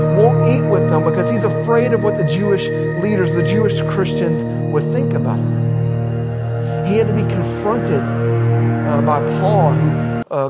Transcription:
Already playing: synth drone D#2 A#2, ambient pad D#4 A#4 D#5, synth texture A#4
3.65 synth drone D#2 A#2, synth texture F5

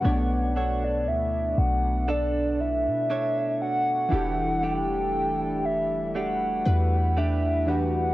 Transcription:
Already playing: clean electric guitar C#4 G4, soft synth lead F#5
0.02 808-style bass B1, synth keys B2 A3, analog synth pad A3 B3 D4, clean electric guitar B3 C#5
0.06 synth keys D4 D5
0.56 clean electric guitar D4 A4 C#5, soft synth lead F#5
0.84 soft synth lead D5
1.07 808-style bass D2, soft synth lead E5
1.58 808-style bass B1, soft synth lead F#5
2.08 clean electric guitar D4 A4, synth pluck A4, soft synth lead D5
2.60 soft synth lead E5
2.87 808-style bass B2
3.10 clean electric guitar D4 A4 C#5
3.62 soft synth lead F#5
4.09 808-style bass E1, synth keys E3 D4 E4, clean electric guitar E3 G4, analog synth pad E3 G3 E4 A4
4.13 synth keys G4 A4
4.63 clean electric guitar A3 D4 G4, soft synth lead G5
5.65 soft synth lead E5
6.15 clean electric guitar A3 D4 G4, analog synth pad B4, soft synth lead F#5
6.66 808-style bass E2, synth pluck B4
7.17 clean electric guitar A3 D4 G4, soft synth lead E5
7.66 synth keys E3 D4 F#4 G4 B4, soft synth lead F#5

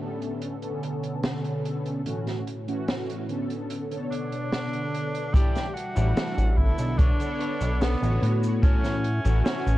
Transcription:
Already playing: ambient pad A2 A3 G4 E5
0.00 analog polysynth D3 B3 C#4 A4
0.22 closed hi-hat
0.41 ambient pad B2 D3 C#5, closed hi-hat
0.61 analog polysynth D3 B3 C#4 A4, closed hi-hat
0.83 closed hi-hat
1.03 closed hi-hat
1.22 analog polysynth D3 B3 C#4 A4, snare, closed hi-hat
1.44 closed hi-hat
1.65 closed hi-hat
1.86 closed hi-hat
2.05 analog polysynth A2 E3 A3 C#4 F#4, ambient pad A2 E4, closed hi-hat
2.27 snare, closed hi-hat
2.47 closed hi-hat
2.67 analog polysynth A2 E3 A3 C#4 F#4, closed hi-hat
2.88 snare, closed hi-hat
3.10 closed hi-hat
3.28 analog polysynth D3 B3 C#4 A4, closed hi-hat
3.50 closed hi-hat
3.70 ambient pad B2 D3, closed hi-hat
3.90 analog polysynth D3 B3 A4 C#5, closed hi-hat
4.11 tenor saxophone D4, closed hi-hat
4.32 closed hi-hat
4.52 analog polysynth D3 B3 A4 C#5, snare, closed hi-hat
4.73 closed hi-hat
4.95 closed hi-hat
5.15 closed hi-hat
5.34 analog polysynth E3 A3 D4 G4, ambient pad G3 E5 A5, clean electric guitar E4 G4 A4 D5, tenor saxophone G4, kick, closed hi-hat, cabasa
5.55 snare, closed hi-hat, cabasa
5.74 tenor saxophone F#4, closed hi-hat
5.96 analog synth bass A1, analog polysynth E3 G3 A3 D4, clean electric guitar E4 G4 A4 D5, closed hi-hat, cabasa
6.17 snare, closed hi-hat, cabasa
6.38 analog synth bass A1, closed hi-hat, cabasa
6.57 analog polysynth D3 B3 A4, tenor saxophone E4, kick
6.78 analog synth bass B1, closed hi-hat, cabasa
6.98 tenor saxophone D4, clean electric guitar D4 A4 B4 C#5, ambient pad A4 C#5 B5, kick, closed hi-hat, cabasa
7.19 analog polysynth D3 B3 A4 C#5, closed hi-hat, cabasa
7.39 clean electric guitar D4 A4 B4 C#5, closed hi-hat
7.61 analog synth bass B1, closed hi-hat, cabasa
7.80 analog polysynth D3 B3 C#4 A4, tenor saxophone B3, snare, closed hi-hat, cabasa
8.01 analog synth bass A1, analog polysynth D3 B3 F#4 C#5, closed hi-hat, cabasa
8.22 analog synth bass A2, closed hi-hat
8.43 closed hi-hat, cabasa
8.62 analog polysynth E3 A3 C#4, tenor saxophone C#4, clean electric guitar E4 F#4 A4 C#5, ambient pad E5 F#5 C#6, kick, closed hi-hat, cabasa
8.84 snare, closed hi-hat, cabasa
9.04 closed hi-hat
9.25 analog synth bass A1, analog polysynth E3 A3 C#4 F#4, clean electric guitar E4 F#4 A4 C#5, closed hi-hat, cabasa
9.44 tenor saxophone C#4, snare, closed hi-hat, cabasa
9.67 analog synth bass A1, closed hi-hat, cabasa

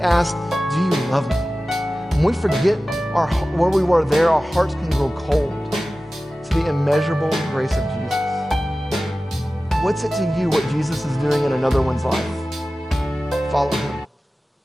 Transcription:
Already playing: string section A3, tine electric piano B3 D#4 A4
0.09 fretless electric bass A1, tine electric piano A2 E3 C#4 G4 A4, string section C#3 G3 E4 G4, kick, closed hi-hat
0.51 grand piano C#5, closed hi-hat
0.91 tine electric piano C#4 G4 A4, snare, closed hi-hat
1.30 fretless electric bass A1, grand piano E5, kick, closed hi-hat
1.68 tine electric piano C#4 G4 A4, grand piano F#5, closed hi-hat
2.11 fretless electric bass E2, kick, closed hi-hat
2.49 fretless electric bass A1, tine electric piano C#3 G4 B4, grand piano E5, snare, closed hi-hat
2.88 fretless electric bass A1, grand piano D5, closed hi-hat
3.31 fretless electric bass D2, tine electric piano A2 D4 E4 F#4, string section D3 F#3 A3 F#4, kick, closed hi-hat
3.72 closed hi-hat
4.11 tine electric piano D4 E4 F#4, snare, closed hi-hat
4.52 fretless electric bass D2, closed hi-hat
4.91 tine electric piano D4 E4 A4, kick, closed hi-hat
5.31 fretless electric bass A1, tine electric piano C5 A5, kick, closed hi-hat
5.51 tine electric piano A4 F#5
5.71 tine electric piano E5, snare, closed hi-hat
6.12 tine electric piano F#4 D5, closed hi-hat
6.31 tine electric piano E5
6.51 fretless electric bass G1, tine electric piano G2 D3 B3 G4 A4, string section G3 B3 G4, violin section D4 B4 G5, kick, closed hi-hat
6.91 grand piano D5, closed hi-hat
7.31 tine electric piano B3 G4 A4, snare, closed hi-hat
7.71 fretless electric bass G1, grand piano E5, kick, closed hi-hat
8.11 tine electric piano B3 G4 A4, grand piano F#5, closed hi-hat
8.50 fretless electric bass D2, grand piano G5, kick, closed hi-hat
8.91 fretless electric bass G1, tine electric piano B3 G4 A4, snare, closed hi-hat
9.31 fretless electric bass E1, closed hi-hat
9.71 fretless electric bass A1, tine electric piano A2 E3 C4 E4 A4, string section C3 E3 E4 A4, violin section E4 C5 A5, grand piano A5, kick, closed hi-hat
10.11 grand piano E5, closed hi-hat
10.32 fretless electric bass A1
10.51 tine electric piano C4 E4 A4, snare, closed hi-hat
10.92 fretless electric bass A1, closed hi-hat
11.31 tine electric piano C4 E4 A4, closed hi-hat
11.71 fretless electric bass E2, kick, closed hi-hat
12.11 tine electric piano C4 E4 C5, snare, closed hi-hat
12.52 closed hi-hat
12.91 fretless electric bass D2, tine electric piano A2 D4 F#4 A4, string section D3 F#3 A3 F#4, violin section F#4 D5 A5, kick, closed hi-hat
13.31 grand piano C5, closed hi-hat
13.71 tine electric piano D4 F#4 A4, snare, closed hi-hat

